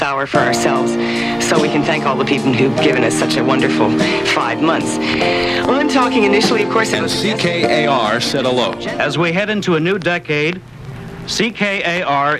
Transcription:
0.34 slap bass A#1, upright piano A#2 D4 F4 A#4 D5 F5, tonewheel organ D3 F3 A#3 F4, string section A#4 D5 F5 A#5, kick, closed hi-hat
0.76 closed hi-hat
1.16 closed hi-hat
1.55 slap bass D2, upright piano D3 F4 G#4 A#4 D5 E5, tonewheel organ G#3, string section A#4 D5 G#5, snare, closed hi-hat
1.63 upright piano F5
1.97 closed hi-hat
2.38 closed hi-hat
2.76 slap bass D#2, tonewheel organ D#3 G3 A#3 G4, upright piano D#3 D#4 G4 A#4 D#5 G5, string section D#5, kick, closed hi-hat
2.80 string section G5
3.19 snare, closed hi-hat
3.59 closed hi-hat
3.99 slap bass A#1, upright piano D#4 F4 A#4 D#5 A5, snare, closed hi-hat
4.06 upright piano G4
4.41 closed hi-hat
4.81 kick, closed hi-hat
5.20 slap bass F2, tonewheel organ F3 A3 C4 A4, upright piano C4 F4 A4 C5 F5, string section A4 C5 F5 A5, kick, closed hi-hat
5.62 closed hi-hat
6.02 closed hi-hat
6.41 slap bass C2, upright piano C4 F4 G4 C5 G5, snare, closed hi-hat
6.49 upright piano A4
6.83 closed hi-hat
7.23 closed hi-hat
7.63 slap bass A#1, upright piano A#2 D4 F4 A#4 D5 F5, tonewheel organ D3 A#3 F4, string section A#4 D5, kick, closed hi-hat
8.05 snare, closed hi-hat
8.44 closed hi-hat
8.84 slap bass F2, upright piano D4 F4 A#4 D5 E5, snare
8.92 upright piano F5
9.26 upright piano F5, snare
9.45 upright piano G5, mid tom
9.66 upright piano A5, floor tom
9.86 floor tom

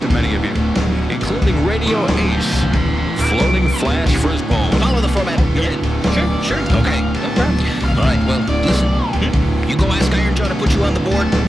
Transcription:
0.00 snare
0.10 fingered electric bass D1, distorted electric guitar D2 A2, kick, ride
0.55 fingered electric bass D1, distorted electric guitar D2 A2, ride
0.75 fingered electric bass D1, distorted electric guitar D2 B2, snare, ride
1.20 fingered electric bass G1, distorted electric guitar D2 B2, ride
1.42 fingered electric bass D1, distorted electric guitar D2 A2, kick, ride
1.86 distorted electric guitar D2 A2, lead electric guitar C5 F5, ride
2.08 fingered electric bass D1, distorted electric guitar D2 B2, lead electric guitar C5 F5, snare, ride
2.31 lead electric guitar F5 A5
2.52 fingered electric bass C2, distorted electric guitar D2 B2, lead electric guitar F5 A5, ride
2.63 kick
2.73 fingered electric bass D1, distorted electric guitar D2 A2, lead electric guitar A5 C6, kick, ride
2.98 lead electric guitar A5 C6
3.17 fingered electric bass D1, distorted electric guitar D2 A2, lead electric guitar D6, ride
3.39 fingered electric bass C2, distorted electric guitar D2 B2, snare, ride
3.84 fingered electric bass D1, distorted electric guitar D2 B2, ride
4.06 fingered electric bass D1, distorted electric guitar D2 A2, kick, ride
4.50 fingered electric bass D1, distorted electric guitar D2 A2, kick, ride
4.63 snare
4.71 fingered electric bass C2, distorted electric guitar D2 B2, snare, ride
5.17 distorted electric guitar D2 B2, ride
5.38 fingered electric bass D1, distorted electric guitar D2 A2, kick, ride
5.82 fingered electric bass D1, distorted electric guitar D2 A2, ride
6.04 fingered electric bass D1, distorted electric guitar D2 B2, lead electric guitar D5, snare, ride
6.48 fingered electric bass G1, distorted electric guitar D2 B2, lead electric guitar F5, ride
6.70 fingered electric bass D1, distorted electric guitar D2 A2, kick, ride
7.14 distorted electric guitar D2 A2, lead electric guitar A5, ride
7.36 fingered electric bass D1, distorted electric guitar D2 B2, snare, ride
7.80 fingered electric bass C2, distorted electric guitar D2 B2, lead electric guitar F5, ride
7.92 kick
8.02 fingered electric bass D1, distorted electric guitar D2 A2, kick, ride
8.47 fingered electric bass D1, distorted electric guitar D2 A2, lead electric guitar D5, ride
8.67 fingered electric bass C2, distorted electric guitar D2 B2, snare, ride
9.13 fingered electric bass D1, distorted electric guitar D2 B2, ride
9.33 fingered electric bass D1, distorted electric guitar D2 A2, kick, ride
9.79 fingered electric bass D1, distorted electric guitar D2 A2, kick, ride
10.00 fingered electric bass C2, distorted electric guitar D2 B2, snare, ride
10.45 distorted electric guitar D2 B2, ride
10.66 fingered electric bass D1, distorted electric guitar D2 A2, kick, ride
11.10 fingered electric bass D1, distorted electric guitar D2 A2, lead electric guitar A5, ride
11.32 fingered electric bass D1, distorted electric guitar D2 B2, snare, ride

